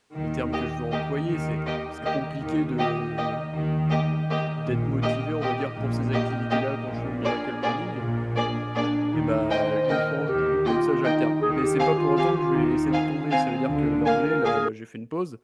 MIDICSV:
0, 0, Header, 1, 8, 480
1, 0, Start_track
1, 0, Key_signature, -3, "major"
1, 0, Tempo, 375940
1, 199, Time_signature, 3, 2, 24, 8
1, 5490, Tempo, 369914
1, 10770, Tempo, 387347
1, 12690, Tempo, 377358
1, 18753, End_track
2, 0, Start_track
2, 0, Title_t, "Violin section"
2, 0, Program_c, 0, 48
2, 676, Note_on_c, 0, 75, 28
2, 779, Note_off_c, 0, 75, 0
2, 1177, Note_on_c, 0, 75, 25
2, 1279, Note_off_c, 0, 75, 0
2, 2123, Note_on_c, 0, 75, 28
2, 2225, Note_off_c, 0, 75, 0
2, 2612, Note_on_c, 0, 75, 27
2, 2715, Note_off_c, 0, 75, 0
2, 3551, Note_on_c, 0, 75, 33
2, 3653, Note_off_c, 0, 75, 0
2, 4049, Note_on_c, 0, 75, 31
2, 4151, Note_off_c, 0, 75, 0
2, 4995, Note_on_c, 0, 75, 34
2, 5097, Note_off_c, 0, 75, 0
2, 5501, Note_on_c, 0, 75, 32
2, 5605, Note_off_c, 0, 75, 0
2, 6437, Note_on_c, 0, 75, 39
2, 6541, Note_off_c, 0, 75, 0
2, 6942, Note_on_c, 0, 75, 32
2, 7046, Note_off_c, 0, 75, 0
2, 7870, Note_on_c, 0, 75, 42
2, 7974, Note_off_c, 0, 75, 0
2, 8354, Note_on_c, 0, 75, 37
2, 8457, Note_off_c, 0, 75, 0
2, 9312, Note_on_c, 0, 74, 44
2, 9416, Note_off_c, 0, 74, 0
2, 9811, Note_on_c, 0, 74, 39
2, 9915, Note_off_c, 0, 74, 0
2, 10766, Note_on_c, 0, 74, 40
2, 10866, Note_off_c, 0, 74, 0
2, 11268, Note_on_c, 0, 74, 37
2, 11367, Note_off_c, 0, 74, 0
2, 12181, Note_on_c, 0, 79, 36
2, 12280, Note_off_c, 0, 79, 0
2, 12674, Note_on_c, 0, 79, 29
2, 12775, Note_off_c, 0, 79, 0
2, 13628, Note_on_c, 0, 79, 33
2, 13730, Note_off_c, 0, 79, 0
2, 14128, Note_on_c, 0, 79, 35
2, 14230, Note_off_c, 0, 79, 0
2, 15075, Note_on_c, 0, 80, 36
2, 15177, Note_off_c, 0, 80, 0
2, 15576, Note_on_c, 0, 80, 32
2, 15678, Note_off_c, 0, 80, 0
2, 16520, Note_on_c, 0, 80, 39
2, 16621, Note_off_c, 0, 80, 0
2, 17013, Note_on_c, 0, 80, 38
2, 17115, Note_off_c, 0, 80, 0
2, 17949, Note_on_c, 0, 80, 40
2, 18050, Note_off_c, 0, 80, 0
2, 18449, Note_on_c, 0, 80, 40
2, 18551, Note_off_c, 0, 80, 0
2, 18753, End_track
3, 0, Start_track
3, 0, Title_t, "Harp"
3, 0, Program_c, 1, 46
3, 191, Note_on_c, 1, 51, 33
3, 425, Note_on_c, 1, 63, 24
3, 660, Note_on_c, 1, 70, 30
3, 925, Note_on_c, 1, 79, 26
3, 1169, Note_on_c, 1, 75, 30
3, 1393, Note_off_c, 1, 70, 0
3, 1408, Note_on_c, 1, 70, 27
3, 1618, Note_off_c, 1, 51, 0
3, 1634, Note_on_c, 1, 51, 32
3, 1858, Note_off_c, 1, 63, 0
3, 1873, Note_on_c, 1, 63, 23
3, 2099, Note_off_c, 1, 70, 0
3, 2115, Note_on_c, 1, 70, 32
3, 2349, Note_off_c, 1, 79, 0
3, 2364, Note_on_c, 1, 79, 31
3, 2599, Note_off_c, 1, 75, 0
3, 2614, Note_on_c, 1, 75, 30
3, 2839, Note_off_c, 1, 70, 0
3, 2854, Note_on_c, 1, 70, 29
3, 3063, Note_off_c, 1, 51, 0
3, 3078, Note_on_c, 1, 51, 33
3, 3291, Note_off_c, 1, 63, 0
3, 3306, Note_on_c, 1, 63, 24
3, 3533, Note_off_c, 1, 70, 0
3, 3548, Note_on_c, 1, 70, 27
3, 3784, Note_off_c, 1, 79, 0
3, 3800, Note_on_c, 1, 79, 32
3, 4032, Note_off_c, 1, 75, 0
3, 4047, Note_on_c, 1, 75, 33
3, 4275, Note_off_c, 1, 70, 0
3, 4291, Note_on_c, 1, 70, 27
3, 4492, Note_off_c, 1, 51, 0
3, 4507, Note_on_c, 1, 51, 30
3, 4734, Note_off_c, 1, 63, 0
3, 4749, Note_on_c, 1, 63, 22
3, 4980, Note_off_c, 1, 70, 0
3, 4995, Note_on_c, 1, 70, 33
3, 5233, Note_off_c, 1, 79, 0
3, 5248, Note_on_c, 1, 79, 35
3, 5472, Note_off_c, 1, 75, 0
3, 5488, Note_on_c, 1, 75, 36
3, 5712, Note_off_c, 1, 70, 0
3, 5727, Note_on_c, 1, 70, 31
3, 5962, Note_on_c, 1, 46, 37
3, 5970, Note_off_c, 1, 51, 0
3, 6185, Note_off_c, 1, 63, 0
3, 6201, Note_on_c, 1, 63, 30
3, 6420, Note_off_c, 1, 70, 0
3, 6436, Note_on_c, 1, 70, 35
3, 6671, Note_off_c, 1, 79, 0
3, 6686, Note_on_c, 1, 79, 35
3, 6918, Note_off_c, 1, 75, 0
3, 6933, Note_on_c, 1, 75, 42
3, 7147, Note_off_c, 1, 70, 0
3, 7163, Note_on_c, 1, 70, 34
3, 7375, Note_off_c, 1, 46, 0
3, 7390, Note_on_c, 1, 46, 37
3, 7603, Note_off_c, 1, 63, 0
3, 7619, Note_on_c, 1, 63, 35
3, 7846, Note_off_c, 1, 70, 0
3, 7862, Note_on_c, 1, 70, 40
3, 8091, Note_off_c, 1, 79, 0
3, 8107, Note_on_c, 1, 79, 46
3, 8339, Note_off_c, 1, 75, 0
3, 8355, Note_on_c, 1, 75, 43
3, 8575, Note_off_c, 1, 70, 0
3, 8590, Note_on_c, 1, 70, 34
3, 8807, Note_off_c, 1, 46, 0
3, 8822, Note_on_c, 1, 46, 48
3, 8837, Note_off_c, 1, 63, 0
3, 8837, Note_off_c, 1, 79, 0
3, 8839, Note_off_c, 1, 75, 0
3, 9059, Note_on_c, 1, 62, 34
3, 9297, Note_off_c, 1, 70, 0
3, 9312, Note_on_c, 1, 70, 43
3, 9568, Note_on_c, 1, 80, 42
3, 9811, Note_on_c, 1, 74, 47
3, 10038, Note_off_c, 1, 70, 0
3, 10054, Note_on_c, 1, 70, 36
3, 10268, Note_off_c, 1, 46, 0
3, 10284, Note_on_c, 1, 46, 46
3, 10495, Note_off_c, 1, 62, 0
3, 10511, Note_on_c, 1, 62, 32
3, 10744, Note_off_c, 1, 70, 0
3, 10759, Note_on_c, 1, 70, 36
3, 10983, Note_off_c, 1, 80, 0
3, 10997, Note_on_c, 1, 80, 38
3, 11234, Note_off_c, 1, 74, 0
3, 11249, Note_on_c, 1, 74, 41
3, 11471, Note_off_c, 1, 70, 0
3, 11486, Note_on_c, 1, 70, 33
3, 11710, Note_on_c, 1, 51, 34
3, 11736, Note_off_c, 1, 80, 0
3, 11740, Note_off_c, 1, 62, 0
3, 11740, Note_off_c, 1, 74, 0
3, 11742, Note_off_c, 1, 46, 0
3, 11943, Note_on_c, 1, 58, 24
3, 12180, Note_on_c, 1, 67, 34
3, 12417, Note_off_c, 1, 70, 0
3, 12432, Note_on_c, 1, 70, 29
3, 12676, Note_on_c, 1, 75, 33
3, 12906, Note_off_c, 1, 70, 0
3, 12921, Note_on_c, 1, 70, 31
3, 13123, Note_off_c, 1, 51, 0
3, 13139, Note_on_c, 1, 51, 33
3, 13360, Note_off_c, 1, 58, 0
3, 13375, Note_on_c, 1, 58, 29
3, 13607, Note_off_c, 1, 67, 0
3, 13622, Note_on_c, 1, 67, 34
3, 13862, Note_off_c, 1, 70, 0
3, 13877, Note_on_c, 1, 70, 31
3, 14111, Note_off_c, 1, 75, 0
3, 14126, Note_on_c, 1, 75, 38
3, 14352, Note_off_c, 1, 70, 0
3, 14367, Note_on_c, 1, 70, 35
3, 14580, Note_off_c, 1, 51, 0
3, 14595, Note_on_c, 1, 51, 35
3, 14610, Note_off_c, 1, 58, 0
3, 14612, Note_off_c, 1, 67, 0
3, 14616, Note_off_c, 1, 70, 0
3, 14829, Note_on_c, 1, 63, 28
3, 15078, Note_on_c, 1, 65, 33
3, 15326, Note_on_c, 1, 68, 33
3, 15574, Note_on_c, 1, 72, 37
3, 15798, Note_off_c, 1, 68, 0
3, 15813, Note_on_c, 1, 68, 32
3, 16024, Note_off_c, 1, 51, 0
3, 16039, Note_on_c, 1, 51, 38
3, 16259, Note_off_c, 1, 63, 0
3, 16275, Note_on_c, 1, 63, 29
3, 16507, Note_off_c, 1, 65, 0
3, 16522, Note_on_c, 1, 65, 33
3, 16750, Note_off_c, 1, 68, 0
3, 16765, Note_on_c, 1, 68, 37
3, 16994, Note_off_c, 1, 72, 0
3, 17010, Note_on_c, 1, 72, 42
3, 17240, Note_off_c, 1, 68, 0
3, 17256, Note_on_c, 1, 68, 35
3, 17482, Note_on_c, 1, 50, 37
3, 17504, Note_off_c, 1, 72, 0
3, 17507, Note_off_c, 1, 51, 0
3, 17508, Note_off_c, 1, 75, 0
3, 17509, Note_off_c, 1, 63, 0
3, 17706, Note_on_c, 1, 56, 33
3, 17939, Note_off_c, 1, 65, 0
3, 17954, Note_on_c, 1, 65, 38
3, 18190, Note_off_c, 1, 68, 0
3, 18205, Note_on_c, 1, 68, 35
3, 18455, Note_on_c, 1, 70, 40
3, 18672, Note_off_c, 1, 68, 0
3, 18687, Note_on_c, 1, 68, 39
3, 18753, Note_off_c, 1, 50, 0
3, 18753, Note_off_c, 1, 56, 0
3, 18753, Note_off_c, 1, 65, 0
3, 18753, Note_off_c, 1, 68, 0
3, 18753, Note_off_c, 1, 70, 0
3, 18753, End_track
4, 0, Start_track
4, 0, Title_t, "Violin section"
4, 0, Program_c, 2, 48
4, 686, Note_on_c, 2, 67, 28
4, 788, Note_off_c, 2, 67, 0
4, 1177, Note_on_c, 2, 67, 30
4, 1279, Note_off_c, 2, 67, 0
4, 2130, Note_on_c, 2, 67, 26
4, 2232, Note_off_c, 2, 67, 0
4, 2624, Note_on_c, 2, 67, 28
4, 2726, Note_off_c, 2, 67, 0
4, 3562, Note_on_c, 2, 67, 29
4, 3664, Note_off_c, 2, 67, 0
4, 4054, Note_on_c, 2, 67, 29
4, 4157, Note_off_c, 2, 67, 0
4, 4986, Note_on_c, 2, 67, 32
4, 5088, Note_off_c, 2, 67, 0
4, 5494, Note_on_c, 2, 67, 32
4, 5598, Note_off_c, 2, 67, 0
4, 6439, Note_on_c, 2, 67, 36
4, 6543, Note_off_c, 2, 67, 0
4, 6948, Note_on_c, 2, 67, 32
4, 7052, Note_off_c, 2, 67, 0
4, 7873, Note_on_c, 2, 67, 39
4, 7977, Note_off_c, 2, 67, 0
4, 8354, Note_on_c, 2, 67, 37
4, 8458, Note_off_c, 2, 67, 0
4, 9328, Note_on_c, 2, 68, 41
4, 9432, Note_off_c, 2, 68, 0
4, 9809, Note_on_c, 2, 68, 40
4, 9913, Note_off_c, 2, 68, 0
4, 10766, Note_on_c, 2, 68, 37
4, 10865, Note_off_c, 2, 68, 0
4, 11252, Note_on_c, 2, 68, 33
4, 11351, Note_off_c, 2, 68, 0
4, 12190, Note_on_c, 2, 75, 35
4, 12289, Note_off_c, 2, 75, 0
4, 12661, Note_on_c, 2, 75, 28
4, 12762, Note_off_c, 2, 75, 0
4, 13630, Note_on_c, 2, 75, 34
4, 13732, Note_off_c, 2, 75, 0
4, 14123, Note_on_c, 2, 75, 32
4, 14225, Note_off_c, 2, 75, 0
4, 15072, Note_on_c, 2, 77, 36
4, 15174, Note_off_c, 2, 77, 0
4, 15570, Note_on_c, 2, 77, 36
4, 15671, Note_off_c, 2, 77, 0
4, 16518, Note_on_c, 2, 77, 36
4, 16620, Note_off_c, 2, 77, 0
4, 17009, Note_on_c, 2, 77, 37
4, 17111, Note_off_c, 2, 77, 0
4, 17961, Note_on_c, 2, 77, 42
4, 18063, Note_off_c, 2, 77, 0
4, 18460, Note_on_c, 2, 77, 37
4, 18562, Note_off_c, 2, 77, 0
4, 18753, End_track
5, 0, Start_track
5, 0, Title_t, "Clarinet"
5, 0, Program_c, 3, 71
5, 11276, Note_on_c, 3, 62, 47
5, 11708, Note_on_c, 3, 63, 48
5, 11727, Note_off_c, 3, 62, 0
5, 12179, Note_on_c, 3, 72, 57
5, 12197, Note_off_c, 3, 63, 0
5, 12664, Note_on_c, 3, 70, 48
5, 12683, Note_off_c, 3, 72, 0
5, 13147, Note_off_c, 3, 70, 0
5, 13157, Note_on_c, 3, 67, 50
5, 13639, Note_on_c, 3, 65, 51
5, 13658, Note_off_c, 3, 67, 0
5, 14133, Note_off_c, 3, 65, 0
5, 14140, Note_on_c, 3, 63, 48
5, 14585, Note_off_c, 3, 63, 0
5, 14592, Note_on_c, 3, 68, 60
5, 14698, Note_off_c, 3, 68, 0
5, 14829, Note_on_c, 3, 67, 51
5, 15306, Note_on_c, 3, 65, 49
5, 15325, Note_off_c, 3, 67, 0
5, 15553, Note_off_c, 3, 65, 0
5, 15560, Note_on_c, 3, 67, 50
5, 15792, Note_on_c, 3, 65, 45
5, 15811, Note_off_c, 3, 67, 0
5, 16024, Note_on_c, 3, 63, 52
5, 16043, Note_off_c, 3, 65, 0
5, 16763, Note_off_c, 3, 63, 0
5, 17005, Note_on_c, 3, 60, 48
5, 17482, Note_on_c, 3, 62, 57
5, 17501, Note_off_c, 3, 60, 0
5, 17958, Note_on_c, 3, 70, 65
5, 17977, Note_off_c, 3, 62, 0
5, 18451, Note_on_c, 3, 68, 56
5, 18470, Note_off_c, 3, 70, 0
5, 18753, Note_off_c, 3, 68, 0
5, 18753, End_track
6, 0, Start_track
6, 0, Title_t, "Viola section"
6, 0, Program_c, 4, 48
6, 669, Note_on_c, 4, 58, 26
6, 771, Note_off_c, 4, 58, 0
6, 1163, Note_on_c, 4, 58, 24
6, 1265, Note_off_c, 4, 58, 0
6, 2123, Note_on_c, 4, 58, 32
6, 2225, Note_off_c, 4, 58, 0
6, 2613, Note_on_c, 4, 58, 29
6, 2715, Note_off_c, 4, 58, 0
6, 3557, Note_on_c, 4, 58, 30
6, 3659, Note_off_c, 4, 58, 0
6, 4052, Note_on_c, 4, 58, 26
6, 4154, Note_off_c, 4, 58, 0
6, 4985, Note_on_c, 4, 58, 31
6, 5087, Note_off_c, 4, 58, 0
6, 5494, Note_on_c, 4, 58, 34
6, 5598, Note_off_c, 4, 58, 0
6, 6438, Note_on_c, 4, 58, 34
6, 6541, Note_off_c, 4, 58, 0
6, 6926, Note_on_c, 4, 58, 37
6, 7029, Note_off_c, 4, 58, 0
6, 7852, Note_on_c, 4, 58, 39
6, 7956, Note_off_c, 4, 58, 0
6, 8350, Note_on_c, 4, 58, 39
6, 8454, Note_off_c, 4, 58, 0
6, 9297, Note_on_c, 4, 58, 45
6, 9401, Note_off_c, 4, 58, 0
6, 9825, Note_on_c, 4, 58, 40
6, 9928, Note_off_c, 4, 58, 0
6, 10765, Note_on_c, 4, 58, 37
6, 10864, Note_off_c, 4, 58, 0
6, 11249, Note_on_c, 4, 58, 38
6, 11348, Note_off_c, 4, 58, 0
6, 12190, Note_on_c, 4, 58, 30
6, 12289, Note_off_c, 4, 58, 0
6, 12676, Note_on_c, 4, 58, 32
6, 12777, Note_off_c, 4, 58, 0
6, 13621, Note_on_c, 4, 58, 36
6, 13722, Note_off_c, 4, 58, 0
6, 14128, Note_on_c, 4, 58, 32
6, 14229, Note_off_c, 4, 58, 0
6, 15070, Note_on_c, 4, 60, 37
6, 15172, Note_off_c, 4, 60, 0
6, 15560, Note_on_c, 4, 60, 30
6, 15662, Note_off_c, 4, 60, 0
6, 16510, Note_on_c, 4, 60, 33
6, 16612, Note_off_c, 4, 60, 0
6, 17014, Note_on_c, 4, 60, 38
6, 17116, Note_off_c, 4, 60, 0
6, 17962, Note_on_c, 4, 58, 39
6, 18064, Note_off_c, 4, 58, 0
6, 18447, Note_on_c, 4, 58, 35
6, 18548, Note_off_c, 4, 58, 0
6, 18753, End_track
7, 0, Start_track
7, 0, Title_t, "Cello section"
7, 0, Program_c, 5, 48
7, 200, Note_on_c, 5, 51, 33
7, 595, Note_off_c, 5, 51, 0
7, 1646, Note_on_c, 5, 51, 36
7, 2040, Note_off_c, 5, 51, 0
7, 3096, Note_on_c, 5, 51, 33
7, 3485, Note_off_c, 5, 51, 0
7, 4524, Note_on_c, 5, 51, 36
7, 4910, Note_off_c, 5, 51, 0
7, 5967, Note_on_c, 5, 46, 39
7, 6355, Note_off_c, 5, 46, 0
7, 7410, Note_on_c, 5, 46, 47
7, 7789, Note_off_c, 5, 46, 0
7, 8832, Note_on_c, 5, 46, 48
7, 9227, Note_off_c, 5, 46, 0
7, 10307, Note_on_c, 5, 46, 46
7, 10693, Note_off_c, 5, 46, 0
7, 11724, Note_on_c, 5, 51, 38
7, 12114, Note_off_c, 5, 51, 0
7, 13157, Note_on_c, 5, 51, 39
7, 13548, Note_off_c, 5, 51, 0
7, 14607, Note_on_c, 5, 51, 39
7, 14997, Note_off_c, 5, 51, 0
7, 16045, Note_on_c, 5, 51, 38
7, 16439, Note_off_c, 5, 51, 0
7, 17497, Note_on_c, 5, 50, 43
7, 17885, Note_off_c, 5, 50, 0
7, 18753, End_track
8, 0, Start_track
8, 0, Title_t, "Double bass section"
8, 0, Program_c, 6, 48
8, 193, Note_on_c, 6, 39, 37
8, 592, Note_off_c, 6, 39, 0
8, 1635, Note_on_c, 6, 39, 38
8, 2034, Note_off_c, 6, 39, 0
8, 3081, Note_on_c, 6, 39, 42
8, 3477, Note_off_c, 6, 39, 0
8, 4509, Note_on_c, 6, 39, 42
8, 4903, Note_off_c, 6, 39, 0
8, 5954, Note_on_c, 6, 34, 45
8, 6348, Note_off_c, 6, 34, 0
8, 7395, Note_on_c, 6, 34, 50
8, 7782, Note_off_c, 6, 34, 0
8, 8823, Note_on_c, 6, 34, 54
8, 9222, Note_off_c, 6, 34, 0
8, 10289, Note_on_c, 6, 34, 53
8, 10684, Note_off_c, 6, 34, 0
8, 11718, Note_on_c, 6, 39, 40
8, 12091, Note_off_c, 6, 39, 0
8, 13162, Note_on_c, 6, 39, 45
8, 13531, Note_off_c, 6, 39, 0
8, 14601, Note_on_c, 6, 39, 46
8, 14974, Note_off_c, 6, 39, 0
8, 16047, Note_on_c, 6, 39, 49
8, 16420, Note_off_c, 6, 39, 0
8, 17485, Note_on_c, 6, 38, 53
8, 17859, Note_off_c, 6, 38, 0
8, 18753, End_track
0, 0, End_of_file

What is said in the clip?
le terme que je veux employer, c'est c'est compliqué de d'être motivé, on va dire, pour ces activités-là quand je fais mon Miracle Morning. Et bah, je change du coup, comme ça j'alterne. Mais c'est pas pour autant que je vais les laisser tomber. Ça veut dire que l'anglais, là, bah, j'ai fait une pause.